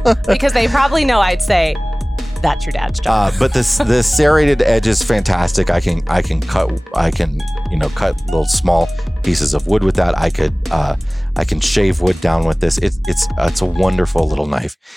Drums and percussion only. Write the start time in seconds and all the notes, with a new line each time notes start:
0.07 kick
0.24 cross-stick, closed hi-hat
0.42 cross-stick
0.60 kick, cross-stick, closed hi-hat
0.77 snare
0.87 cross-stick
0.95 kick, closed hi-hat
1.05 cross-stick
1.10 cross-stick
1.16 cross-stick
1.22 cross-stick
1.31 closed hi-hat
1.48 kick
1.58 cross-stick
1.66 closed hi-hat
1.75 cross-stick
1.93 cross-stick
2.01 kick, closed hi-hat
2.19 cross-stick, snare
2.36 kick, cross-stick, closed hi-hat
2.54 cross-stick
2.71 closed hi-hat
2.81 cross-stick
2.89 kick
2.98 cross-stick
3.06 closed hi-hat
3.16 cross-stick
3.42 kick, cross-stick, closed hi-hat
3.60 cross-stick, snare
3.77 kick, cross-stick, closed hi-hat
4.04 cross-stick
4.12 closed hi-hat
4.22 cross-stick
4.30 kick
4.40 cross-stick
4.48 closed hi-hat
4.65 cross-stick
4.83 kick, cross-stick, closed hi-hat
5.01 cross-stick, snare
5.18 kick, closed hi-hat
5.28 cross-stick
5.45 cross-stick
5.54 closed hi-hat
5.63 cross-stick
5.71 kick
5.89 cross-stick, closed hi-hat
6.07 cross-stick
6.24 kick, cross-stick, closed hi-hat
6.42 snare
6.52 cross-stick
6.60 closed hi-hat
6.69 cross-stick
6.77 closed hi-hat
6.87 cross-stick
6.95 closed hi-hat
7.12 kick, closed hi-hat
7.40 closed hi-hat
7.48 closed hi-hat
7.57 cross-stick
7.66 kick
7.83 snare, closed hi-hat
7.93 cross-stick
8.01 kick
8.18 closed hi-hat
8.28 closed hi-hat
8.54 kick, closed hi-hat
8.81 snare, closed hi-hat
8.89 closed hi-hat
8.99 cross-stick
9.07 kick
9.16 cross-stick
9.24 snare, closed hi-hat
9.42 kick
9.60 closed hi-hat
9.69 closed hi-hat
9.95 kick, closed hi-hat
10.22 closed hi-hat
10.30 closed hi-hat
10.40 cross-stick
10.48 kick
10.66 snare, closed hi-hat
10.75 cross-stick
10.83 kick
11.01 closed hi-hat
11.10 closed hi-hat
11.36 kick, closed hi-hat
11.64 snare, closed hi-hat
11.72 closed hi-hat
11.81 cross-stick
11.89 kick
11.99 cross-stick
12.07 snare, closed hi-hat
12.10 closed hi-hat
12.13 closed hi-hat
12.17 closed hi-hat
12.19 closed hi-hat
12.22 kick, closed hi-hat
12.42 closed hi-hat
12.52 closed hi-hat
12.77 kick, closed hi-hat
13.05 closed hi-hat
13.13 closed hi-hat
13.22 cross-stick
13.30 kick
13.48 snare, closed hi-hat
13.57 cross-stick
13.66 kick
13.83 closed hi-hat
13.93 closed hi-hat
14.18 kick, closed hi-hat